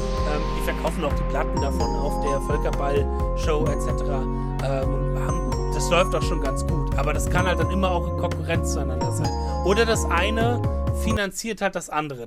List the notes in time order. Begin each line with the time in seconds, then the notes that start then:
Already playing: F1 F3 G#3 C4 G4 C5 C6, downlifter
0.00 G4
0.17 F1, cajon bass
0.40 A#4 A#5, cajon slap
0.64 G#1, cajon slap
0.87 cajon slap
1.10 F1 C5 C6, cajon bass
1.34 cajon slap
1.45 G1
1.57 C2 A#5
1.74 F3
1.79 F1 G#3 F4 A#4 G#5 A#5, cajon bass
1.85 G3
2.03 C5 C6, cajon slap
2.15 cajon slap
2.27 C6, cajon slap
2.50 F1 A#4 A#5, cajon slap
2.73 C5 C6, cajon slap
2.96 C2 G#4 G#5, cajon bass
3.20 F1 C5 C6, cajon bass
3.43 F1, cajon bass
3.58 C#3, cajon slap
3.66 F#1 C#3 A#3 F#4 C5 C6 C#6, cajon bass
3.72 F#4
3.89 F#1, cajon bass
4.01 cajon slap
4.12 A#4 A#5, cajon slap
4.36 cajon slap
4.59 cajon slap
4.82 F#1 C5 C6, cajon bass
5.06 cajon slap
5.29 F#1 C6
5.47 C#3
5.52 F#1 A#3 A#4 A#5, cajon bass
5.58 F#4
5.76 C5 C6, cajon slap
5.87 cajon slap
5.99 C#6, cajon slap
6.22 F#1 A#4 A#5, cajon slap
6.45 C#5 C#6, cajon slap
6.57 C#2
6.68 F#1 A#4 A#5, cajon bass
6.92 F#1 C#5 C#6, cajon bass
7.00 cajon slap
7.03 cajon slap
7.07 cajon slap
7.15 F#1, cajon bass
7.27 F#1, cajon bass
7.32 D#3
7.38 C#2 D#3 C#4 F4 C#5 C6 C#6, cajon bass
7.44 F4
7.62 C#2, cajon bass
7.85 C5 C6, cajon slap
8.08 F2, cajon slap
8.31 cajon slap
8.55 C#2 C#5 C#6, cajon bass
8.78 cajon slap
8.90 D#2
9.01 G#2 A#5
9.18 D#3
9.24 C#2 C#4 A#4 G#5 A#5, cajon bass
9.30 F4
9.47 C5 C6, cajon slap
9.59 cajon slap
9.71 C6, cajon slap
9.94 C#2 A#4 A#5, cajon slap
10.17 C5 C6, cajon slap
10.40 G#2 G#4 G#5, cajon bass
10.64 C#2 C#5 C#6, cajon bass
10.87 C#2, cajon bass
11.03 F3, cajon slap
11.10 C2 F3 C4 G4 C5 C6 C#6, cajon bass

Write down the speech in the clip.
Ähm, die verkaufen auch die Platten davon auf der Völkerball-Show etc. Ähm, und haben, das läuft auch schon ganz gut. Aber das kann halt dann immer auch in Konkurrenz zueinander sein. Oder das eine finanziert halt das andere.